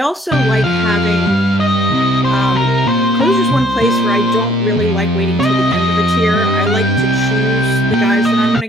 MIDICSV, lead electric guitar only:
0, 0, Header, 1, 2, 480
1, 0, Start_track
1, 0, Key_signature, -3, "minor"
1, 0, Tempo, 632911
1, 248, Time_signature, 4, 2, 24, 8
1, 6535, End_track
2, 0, Start_track
2, 0, Title_t, "Lead electric guitar"
2, 0, Program_c, 0, 29
2, 249, Note_on_c, 0, 79, 94
2, 482, Note_off_c, 0, 79, 0
2, 485, Note_on_c, 0, 77, 99
2, 1177, Note_off_c, 0, 77, 0
2, 1214, Note_on_c, 0, 75, 95
2, 1662, Note_off_c, 0, 75, 0
2, 1702, Note_on_c, 0, 72, 84
2, 1943, Note_off_c, 0, 72, 0
2, 1944, Note_on_c, 0, 70, 85
2, 2181, Note_on_c, 0, 72, 84
2, 2185, Note_off_c, 0, 70, 0
2, 2423, Note_off_c, 0, 72, 0
2, 2435, Note_on_c, 0, 72, 82
2, 3353, Note_off_c, 0, 72, 0
2, 4093, Note_on_c, 0, 75, 87
2, 4335, Note_off_c, 0, 75, 0
2, 4344, Note_on_c, 0, 75, 93
2, 5026, Note_off_c, 0, 75, 0
2, 5056, Note_on_c, 0, 79, 93
2, 6012, Note_off_c, 0, 79, 0
2, 6021, Note_on_c, 0, 79, 92
2, 6258, Note_on_c, 0, 75, 77
2, 6260, Note_off_c, 0, 79, 0
2, 6482, Note_on_c, 0, 77, 89
2, 6498, Note_off_c, 0, 75, 0
2, 6535, Note_off_c, 0, 77, 0
2, 6535, End_track
0, 0, End_of_file